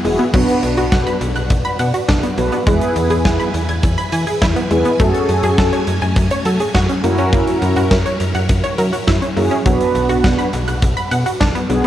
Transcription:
Already playing: E3 B3 F#4 G#4
0.05 E1 G#3 B3 E4 F#4 G#4, open hi-hat
0.19 B3, closed hi-hat
0.34 B1 F#3 B3 D4 F#4 B4, kick, crash
0.48 closed hi-hat
0.63 B1, closed hi-hat
0.77 B1 F#4, closed hi-hat
0.92 B1 F#5, kick, snare
1.07 B5, closed hi-hat
1.21 B1, closed hi-hat
1.36 B1 F#6, closed hi-hat
1.50 B1, kick, closed hi-hat
1.65 B5, closed hi-hat
1.79 B2 F#5, closed hi-hat
1.94 F#4, closed hi-hat
2.09 B1 D4, kick, snare
2.23 B3, closed hi-hat
2.38 B1 F#3 B3 D4 F#4 B4, closed hi-hat
2.52 B3, closed hi-hat
2.67 E2 E3 G#3 B3 E4 G#4 B4 G#5, kick, closed hi-hat
2.81 closed hi-hat
2.96 E2, closed hi-hat
3.10 E2 G#4, closed hi-hat
3.25 E2 G#5, kick, snare
3.40 B5, closed hi-hat
3.54 E2, closed hi-hat
3.69 E2 G#6, closed hi-hat
3.83 E2, kick, closed hi-hat
3.98 B5, closed hi-hat
4.12 E3 G#5, closed hi-hat
4.27 G#4, closed hi-hat
4.42 E2 E4, kick, snare
4.56 B3, closed hi-hat
4.71 E2 G#3 B3 E4 G#4 B4, closed hi-hat
4.85 B3, closed hi-hat
5.00 F#2 F#3 A3 C#4 F#4 G#4 A4, kick, closed hi-hat
5.14 closed hi-hat
5.29 F#2, closed hi-hat
5.43 F#2 G#4, closed hi-hat
5.58 F#2 A4, kick, snare
5.73 C#5, closed hi-hat
5.87 F#2, closed hi-hat
6.02 F#2 G#5, closed hi-hat
6.16 F#2, kick, closed hi-hat
6.31 C#5, closed hi-hat
6.45 F#3 A4, closed hi-hat
6.60 G#4, closed hi-hat
6.75 F#2 F#4, kick, snare
6.89 C#4, closed hi-hat
7.04 F#2 A#3 C#4 E4 F#4 A#4, closed hi-hat
7.18 C#4, closed hi-hat
7.33 A#3, kick, closed hi-hat
7.47 closed hi-hat
7.62 F#2, closed hi-hat
7.76 F#2 F#4, closed hi-hat
7.91 F#2 A#4, kick, snare
8.06 C#5, closed hi-hat
8.20 F#2, closed hi-hat
8.35 F#2 F#5, closed hi-hat
8.49 F#2, kick, closed hi-hat
8.64 C#5, closed hi-hat
8.78 F#3 A#4, closed hi-hat
8.93 F#4, closed hi-hat
9.07 F#2 E4, kick, snare
9.22 C#4, closed hi-hat
9.37 F#2 A#3 C#4 E4 F#4 G#4, open hi-hat
9.51 C#4, closed hi-hat
9.66 B1 F#3 B3 D4 F#4 B4, kick, closed hi-hat
9.81 closed hi-hat
9.95 B1, closed hi-hat
10.09 B1 F#4, closed hi-hat
10.24 B1 F#5, kick, snare
10.39 B5, closed hi-hat
10.53 B1, closed hi-hat
10.68 B1 F#6, closed hi-hat
10.82 B1, kick, closed hi-hat
10.97 B5, closed hi-hat
11.11 B2 F#5, closed hi-hat
11.26 F#4, closed hi-hat
11.40 B1 D4, kick, snare
11.55 B3, closed hi-hat
11.70 B1 F#3 B3 D4 F#4 G#4, closed hi-hat

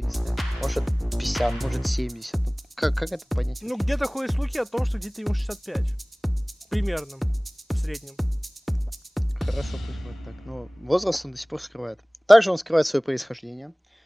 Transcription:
Already playing: A#4 F5 C#6
0.02 A#1, shaker
0.14 A#1, closed hi-hat, shaker
0.27 A#1, shaker
0.39 kick, clap, shaker
0.51 A#1, shaker
0.63 A#1, closed hi-hat, shaker
0.75 A#1, shaker
0.87 kick, shaker
1.00 A#1, shaker
1.12 A#1, closed hi-hat, shaker
1.24 G#1, shaker
1.36 kick, clap, shaker
1.49 A#2, shaker
1.61 A#1, closed hi-hat, shaker
1.73 C2, shaker
1.85 kick, shaker
1.97 shaker
2.09 shaker
2.22 shaker
2.34 kick, shaker
2.46 shaker
2.58 shaker
2.71 shaker
2.83 kick, shaker
2.95 shaker
3.07 shaker
3.19 shaker
3.31 kick, shaker
3.44 shaker
3.56 shaker
3.68 shaker
3.80 kick, shaker
3.93 shaker
4.04 shaker
4.17 shaker
4.29 kick, shaker
4.41 shaker
4.53 shaker
4.66 shaker
4.78 kick, shaker
4.90 shaker
5.02 shaker
5.15 shaker
5.26 kick, shaker
5.39 shaker
5.51 shaker
5.63 shaker
5.75 kick, shaker
5.88 shaker
6.00 shaker
6.12 shaker
6.24 kick, shaker
6.37 shaker
6.48 shaker
6.61 shaker
6.73 kick, shaker
6.85 shaker
6.97 shaker
7.10 shaker
7.22 kick, shaker
7.34 shaker
7.46 shaker
7.58 shaker
7.70 kick, shaker
7.83 shaker
7.95 shaker
8.07 shaker
8.19 kick, shaker
8.32 shaker
8.44 shaker
8.56 shaker
8.68 kick, shaker
8.81 shaker
8.92 shaker
9.05 shaker
9.17 kick, shaker
9.29 shaker
9.41 kick, crash, impact

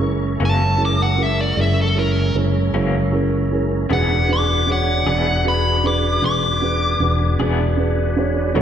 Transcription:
Already playing: F#1 G#3 C#4 E4 A#4
0.00 C#4 E4 G#4 A#4
0.39 F#1 F#2 E3 A#3 C#4 E4 G#4 A#4
0.45 A5
0.77 C#4 E4 G#4 A#4
0.85 D6
1.02 F#5
1.16 C#4 E4 G#4 A#4
1.23 E5
1.41 D5
1.56 F#1 C#4 E4 G#4 A#4
1.61 E5
1.81 A4
1.95 C#4 E4 G#4 A#4
2.34 F#1 C#4 E4 G#4 C#5
2.72 F#1 F#2 E3 A#3 C#4 E4 G#4 C#5
3.12 C#4 E4 G#4 A#4
3.51 C#4 E4 G#4 A#4
3.90 E1 E3 B3 D4 F#4 G#4 B4 F#5
4.29 D4 F#4 G#4 B4
4.33 D6
4.66 D4 F#4 G#4 C#5
4.72 F#5
5.06 E1 E3 B3 D4 F#4 G#4 D5
5.45 D4 F#4 G#4 B4 B5
5.84 D4 F#4 G#4 B4 D6
6.22 E1 D4 F#4 G#4 B4 D6
6.61 D4 F#4 G#4 B4
7.00 E1 D4 F#4 G#4 B4
7.39 E1 E3 B3 D4 F#4 G#4 B4
7.77 D4 F#4 G#4 B4
8.16 D4 F#4 G#4 C#5
8.54 B1 B2 F#3 A3 D#4 F#4 A4 C#5

